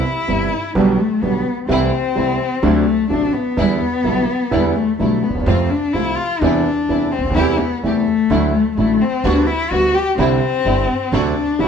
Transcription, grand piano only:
0.28 G1 G2 C3 G3 B3 E4
0.75 B1 B2 D3 G3 B3 G4
1.22 B1 B2 D3 G3 B3 G4
1.68 C2 C3 E3 A3 E4
2.15 C2 C3 E3 A3 E4
2.63 D2 C3 D3 F#3 A3 D4
3.10 A1 A2 C3 F#3 A3 D4
3.57 E2 D3 E3 G3 B3 E4
4.04 B1 B2 D3 G3 B3 E4
4.51 E2 D3 E3 G3 B3 E4
4.99 B1 B2 D3 G3 B3 E4
5.29 D2
5.35 D#2
5.41 E2
5.47 F2 C3 F3 A3 F4
5.94 C2 C3 F3 A3 F4
6.42 E2 C3 E3 G3 B3 E4
6.89 E2 C3 E3 G3 B3 E4
7.18 C#2
7.24 D2
7.30 D#2
7.36 E2 C3 E3 G3 A3 E4
7.83 E2 C3 E3 G3 A3 E4
8.31 D2 D3 F#3 A3 E4
8.77 A1 A2 D3 F#3 A3 E4
9.25 D2 D3 G3 B3 F#4
9.72 D2 D3 G3 B3 F#4
10.18 C2 C3 D3 G3 C4 E4
10.65 G1 G2 D3 G3 C4 E4
11.12 D2 C3 D3 F#3 A3 D4
11.59 A1 A2 C3 F#3 A3 D4

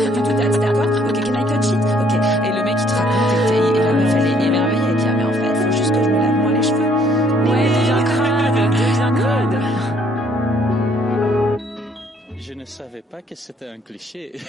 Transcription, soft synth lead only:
0.03 G#4
2.96 B4
3.43 A4
3.92 C#4
4.65 D#4
4.89 E4
5.60 F#4
5.84 D#4
7.77 E4
10.68 F#4
11.16 G#4

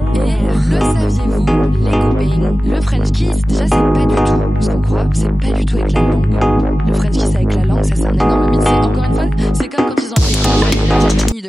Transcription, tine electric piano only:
0.81 B3 D#4 F#4 G#4
1.47 B3 D#4 F#4 G#4
1.93 B3 D#4 F#4 G#4
3.72 B3 D#4 F#4 G#4
4.17 B3 D#4 F#4 G#4
5.96 B3 D#4 F#4 G#4
6.41 B3 D#4 F#4 G#4
8.20 B3 D#4 F#4 G#4
8.66 B3 D#4 F#4 G#4
9.78 B3 D#4 F#4 G#4
10.45 B3 D#4 F#4 G#4
10.90 B3 D#4 F#4 G#4

